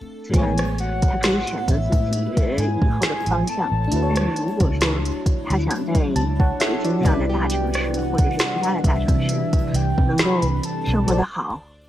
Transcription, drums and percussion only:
0.34 kick, closed hi-hat
0.58 cross-stick, closed hi-hat
0.78 closed hi-hat
1.02 kick, closed hi-hat
1.23 snare, closed hi-hat
1.47 closed hi-hat
1.68 kick, closed hi-hat
1.92 kick, closed hi-hat
2.13 closed hi-hat
2.37 kick, closed hi-hat
2.58 closed hi-hat
2.82 kick
3.02 snare, closed hi-hat
3.26 closed hi-hat
3.47 closed hi-hat
3.92 closed hi-hat
4.16 cross-stick, closed hi-hat
4.36 closed hi-hat
4.60 kick, closed hi-hat
4.81 snare, closed hi-hat
5.05 closed hi-hat
5.26 kick, closed hi-hat
5.50 closed hi-hat
5.71 closed hi-hat
5.95 kick, closed hi-hat
6.16 closed hi-hat
6.40 kick
6.60 snare, closed hi-hat
6.85 closed hi-hat
7.05 kick, closed hi-hat
7.50 closed hi-hat
7.74 cross-stick, closed hi-hat
7.94 closed hi-hat
8.18 kick, closed hi-hat
8.39 snare, closed hi-hat
8.63 closed hi-hat
8.84 kick, closed hi-hat
9.08 kick, closed hi-hat
9.29 closed hi-hat
9.53 kick, closed hi-hat
9.74 closed hi-hat
9.98 kick
10.18 snare, closed hi-hat
10.42 closed hi-hat
10.63 closed hi-hat
11.08 closed hi-hat

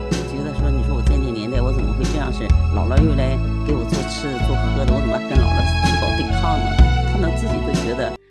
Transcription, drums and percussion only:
0.11 snare
0.59 floor tom
1.06 kick, floor tom
1.79 floor tom
2.03 snare
2.25 floor tom
2.50 kick
2.97 kick, floor tom
3.69 floor tom
3.92 snare
4.40 floor tom
4.88 kick, floor tom
5.35 kick
5.59 floor tom
5.84 snare
6.07 floor tom
6.79 kick, floor tom
7.50 floor tom
7.74 snare

